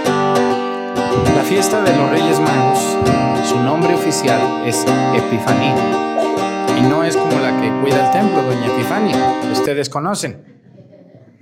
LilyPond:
\new Staff \with { instrumentName = "Steel-string acoustic guitar" } { \time 4/4 \key c \minor \tempo 4 = 99 <g, d g b d' g'>8 <g, d g b d' g'>16 <g b d' g'>8. <g b d' g'>16 <g b d' g'>16 <c g bes ees' g'>16 <bes ees' g'>16 <g bes ees' g'>16 <bes ees' g'>16 <c g bes ees' g'>8 <g bes ees' g'>16 <bes ees' g'>16 | <c g bes ees' g'>8 <g bes ees' g'>8 <c g bes ees' g'>8 <g bes ees' g'>16 <bes ees' g'>8 <bes ees' g'>16 <g bes ees' g'>8 <c g bes ees' g'>16 <bes ees' g'>8 <bes ees' g'>16 | <c g bes ees' g'>8 <g bes ees' g'>8 <c g bes ees' g'>8 <g bes ees' g'>16 <bes ees' g'>8 <bes ees' g'>16 <g bes ees' g'>8 <c g bes ees' g'>16 <bes ees' g'>8 <bes ees' g'>16 | <c g c' ees' g'>4 <c g c' ees' g'>8 <g c' ees' g'>16 <c' ees' g'>16 <g c' ees' g'>16 <c' ees' g'>16 <g c' ees' g'>8 <c g c' ees' g'>16 <c' ees' g'>16 <g c' ees' g'>16 <c' ees' g'>16 | }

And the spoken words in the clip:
La fiesta de los Reyes Magos, su nombre oficial es Epifanía. Y no es como la que cuida el templo, doña Epifania, que ustedes conocen.